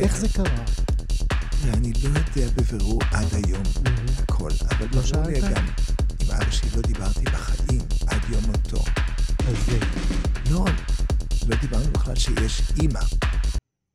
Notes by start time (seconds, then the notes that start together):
0.03 kick, closed hi-hat
0.14 E1, clap, closed hi-hat
0.25 E1, open hi-hat
0.35 E1, closed hi-hat
0.46 kick, clap, closed hi-hat
0.56 F1, closed hi-hat
0.67 F1, open hi-hat
0.78 F1, closed hi-hat
0.88 kick, closed hi-hat
0.99 E1, closed hi-hat
1.10 E1, open hi-hat
1.20 E1, closed hi-hat
1.31 kick, clap, closed hi-hat
1.42 E1, closed hi-hat
1.52 E1, open hi-hat
1.63 E1, closed hi-hat
1.73 kick, closed hi-hat
1.84 E1, closed hi-hat
1.95 E1, open hi-hat
2.05 E1, clap, closed hi-hat
2.16 kick, clap, closed hi-hat
2.27 E1, closed hi-hat
2.37 E1, open hi-hat
2.48 E1, closed hi-hat
2.59 kick, closed hi-hat
2.69 F1, closed hi-hat
2.80 F1, open hi-hat
2.91 F1, closed hi-hat
3.01 kick, clap, closed hi-hat
3.12 E2, closed hi-hat
3.22 E2, open hi-hat
3.33 E2, closed hi-hat
3.44 kick, closed hi-hat
3.54 E1, clap, closed hi-hat
3.65 E1, open hi-hat
3.76 E1, closed hi-hat
3.86 kick, clap, closed hi-hat
3.97 F1, closed hi-hat
4.08 F1, open hi-hat
4.18 F1, closed hi-hat
4.29 kick, closed hi-hat
4.39 E1, closed hi-hat
4.50 E1, open hi-hat
4.61 E1, closed hi-hat
4.71 kick, clap, closed hi-hat
4.82 E1, closed hi-hat
4.93 E1, open hi-hat
5.03 E1, closed hi-hat
5.14 kick, closed hi-hat
5.25 E1, closed hi-hat
5.35 E1, open hi-hat
5.46 E1, clap, closed hi-hat
5.56 kick, clap, closed hi-hat
5.67 E1, closed hi-hat
5.78 E1, open hi-hat
5.88 E1, closed hi-hat
5.99 kick, closed hi-hat
6.10 E1, closed hi-hat
6.20 E1, open hi-hat
6.31 E1, closed hi-hat
6.42 kick, clap, closed hi-hat
6.52 G#1, closed hi-hat
6.63 G#1, open hi-hat
6.74 G#1, closed hi-hat
6.84 kick, closed hi-hat
6.95 E1, clap, closed hi-hat
7.05 E1, open hi-hat
7.16 E1, closed hi-hat
7.27 kick, clap, closed hi-hat
7.37 F1, closed hi-hat
7.48 F1, open hi-hat
7.59 F1, closed hi-hat
7.69 kick, closed hi-hat
7.80 E1, closed hi-hat
7.91 E1, open hi-hat
8.01 E1, closed hi-hat
8.12 kick, clap, closed hi-hat
8.22 E1, closed hi-hat
8.33 E1, open hi-hat
8.44 E1, closed hi-hat
8.54 kick, closed hi-hat
8.65 E1, closed hi-hat
8.76 E1, open hi-hat
8.86 E1, clap, closed hi-hat
8.97 kick, clap, closed hi-hat
9.08 E1, closed hi-hat
9.18 E1, open hi-hat
9.29 E1, closed hi-hat
9.39 kick, snare, closed hi-hat
9.50 E1, snare, closed hi-hat
9.61 E1, open hi-hat
9.68 E1, snare, closed hi-hat
9.82 kick, snare, clap, closed hi-hat
9.93 E1, snare, closed hi-hat
10.03 E1, open hi-hat
10.10 E1, snare, closed hi-hat
10.25 kick, closed hi-hat
10.35 E1, clap, closed hi-hat
10.46 E1, open hi-hat
10.57 E1, closed hi-hat
10.67 kick, clap, closed hi-hat
10.78 F1, closed hi-hat
10.88 F1, open hi-hat
10.99 F1, closed hi-hat
11.10 kick, closed hi-hat
11.20 E1, closed hi-hat
11.31 E1, open hi-hat
11.42 E1, closed hi-hat
11.52 kick, clap, closed hi-hat
11.63 E1, closed hi-hat
11.74 E1, open hi-hat
11.84 E1, closed hi-hat
11.95 kick, closed hi-hat
12.05 E1, closed hi-hat
12.16 E1, open hi-hat
12.27 E1, clap, closed hi-hat
12.37 kick, clap, closed hi-hat
12.48 E1, closed hi-hat
12.59 E1, open hi-hat
12.69 E1, closed hi-hat
12.80 kick, closed hi-hat
12.91 E1, closed hi-hat
13.01 E1, open hi-hat
13.12 E1, closed hi-hat
13.22 kick, clap, closed hi-hat
13.33 G#1, closed hi-hat
13.44 G#1, open hi-hat
13.54 G#1, closed hi-hat